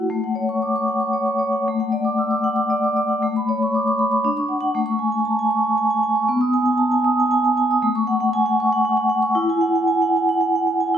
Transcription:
vibraphone
Already playing: A3 E4 F#4 F#5
0.10 A3
0.24 F#5
0.35 C#5
0.49 C#6
0.62 D6
0.76 C#6
0.88 F#5
1.00 C#6
1.13 C#5
1.26 C#6
1.39 C#5
1.53 F#5
1.68 A3
1.80 F#5
1.92 D5
2.05 D6
2.19 E6
2.31 D6
2.44 F#5
2.56 D6
2.70 D5
2.84 D6
2.96 D5
3.09 F#5
3.23 A3
3.36 B5
3.49 C#5
3.63 C#6
3.75 D6
3.88 C#6
3.99 B5
4.11 C#6
4.24 D4
4.37 C#6
4.49 F#5
4.61 F#5
4.75 A3
4.86 C#6
4.99 G#5
5.12 G#5
5.25 A5
5.39 G#5
5.51 C#6
5.64 G#5
5.78 G#5
5.90 G#5
6.03 G#5
6.16 C#6
6.29 B3
6.41 D#6
6.54 G#5
6.66 G#5
6.78 A5
6.91 G#5
7.05 D#6
7.20 G#5
7.31 G#5
7.45 G#5
7.57 G#5
7.71 D#6
7.83 A3
7.95 C#6
8.07 F#5
8.20 F#5
8.33 G#5
8.46 F#5
8.60 C#6
8.73 F#5
8.85 F#5
8.97 F#5
9.09 F#5
9.22 C#6
9.35 E4
9.50 G#5
9.61 F#5
9.75 F#5
9.87 G#5
10.02 F#5
10.16 G#5
10.29 F#5
10.41 F#5
10.55 F#5
10.67 F#5
10.80 G#5

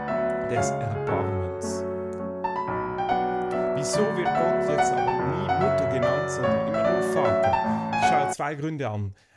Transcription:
grand piano
Already playing: D2 B4 D5 F#5
0.08 F#3 B3 F#4 E5
0.56 C#2 G#3 C#4 G#4 C#5 F5
0.95 G#4
1.07 F#2 C#4 F#4 A4
1.63 F#3 A3 C#4
2.19 F#3 A3 C#4
2.44 A5
2.56 B5
2.67 B1 B2
2.98 G5
3.09 F#3 B3 D4 F#5
3.52 F#3 B3 D4 E5
3.93 D1 D2 D5
4.25 F#5
4.35 F#3 B3 F#4 E5
4.68 D5
4.78 F#3 B3 F#4 F#5
4.97 G5
5.08 A5
5.19 F#1 F#2
5.49 F#5
5.61 F#3 C#4 F#4 E5
6.02 F#3 C#4 F#4 D5
6.43 A1 A2 C#5
6.74 E5
6.84 F#3 C#4 F#4 D5
7.16 C#5
7.25 F#3 C#4 F#4 E5
7.44 G5
7.53 A5
7.64 A1 A2
7.93 G#5
8.03 A3 C#4 F#4 F#5

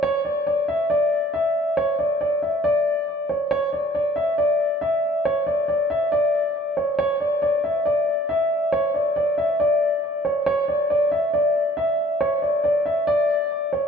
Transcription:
grand piano
0.03 C#5
0.25 D5
0.47 D5
0.68 E5
0.90 D5
1.34 E5
1.77 C#5
1.99 D5
2.21 D5
2.42 E5
2.64 D5
3.29 C#5
3.51 C#5
3.73 D5
3.95 D5
4.16 E5
4.38 D5
4.81 E5
5.25 C#5
5.47 D5
5.68 D5
5.90 E5
6.12 D5
6.77 C#5
6.99 C#5
7.20 D5
7.42 D5
7.64 E5
7.86 D5
8.29 E5
8.72 C#5
8.94 D5
9.16 D5
9.38 E5
9.60 D5
10.25 C#5
10.46 C#5
10.68 D5
10.90 D5
11.12 E5
11.34 D5
11.77 E5
12.21 C#5
12.42 D5
12.64 D5
12.86 E5
13.07 D5
13.73 C#5

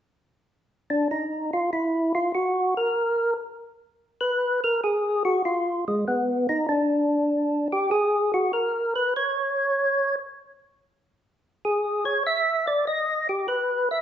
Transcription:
tonewheel organ
0.90 D4
1.11 D#4
1.53 F4
1.73 E4
2.15 F4
2.35 F#4
2.77 A#4
4.21 B4
4.64 A#4
4.84 G#4
5.25 F#4
5.45 F4
5.88 G#3
6.08 B3
6.49 D#4
6.69 D4
7.72 G4
7.91 G#4
8.34 F#4
8.53 A#4
8.96 B4
9.16 C#5
11.65 G#4
12.05 C#5
12.27 E5
12.67 D5
12.87 D#5
13.29 G4
13.48 B4
13.91 E5

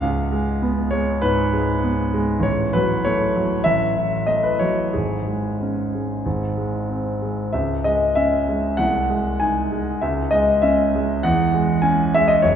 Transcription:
grand piano
Already playing: C#2
0.00 F5
0.32 G#3
0.62 B3
0.91 G#3 C#5
1.22 G#2 B4
1.53 G#3
1.83 B3
2.14 G#3
2.40 A1 C#5
2.73 F#3 B4
3.05 A3 C#5
3.36 F#3
3.64 A1 E5
3.96 A2
4.27 A3 D#5
4.43 B4
4.59 F#3 C#5
4.93 G#1 G#4
5.28 G#3
5.62 C#4
5.95 G#3
6.26 G#1
6.57 G#3
6.89 C4
7.22 G#3
7.53 C#2 E5
7.84 G#3 D#5
8.15 C#4 E5
8.49 G#3
8.77 C2 F#5
9.10 G#3
9.40 D#4 G#5
9.72 G#3
10.02 C#2 E5
10.31 G#3 D#5
10.62 C#4 E5
10.95 G#3
11.23 E2 F#5
11.54 G#3
11.82 C#4 G#5
12.14 G#3 E5
12.28 D#5
12.42 F#1 C#5

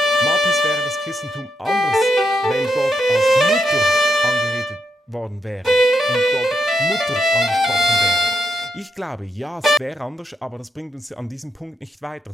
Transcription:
fiddle
Already playing: D5
1.66 G4
1.93 A4
2.01 B4
2.17 G4
2.43 A4
2.51 B4
2.66 C5
2.92 D5
2.99 B4
3.15 C5
3.40 D5
3.48 E5
3.64 D5
5.65 B4
5.93 C5
6.00 D5
6.14 B4
6.44 C5
6.51 D5
6.68 E5
6.92 F5
7.00 D5
7.16 E5
7.41 F5
7.49 G5
7.64 F5
9.64 D5

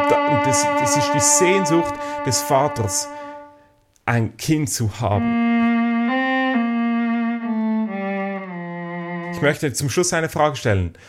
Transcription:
cello
Already playing: D4
5.14 A#3
6.09 C4
6.54 A#3
7.40 A#3
7.45 A3
7.89 G3
8.38 F3

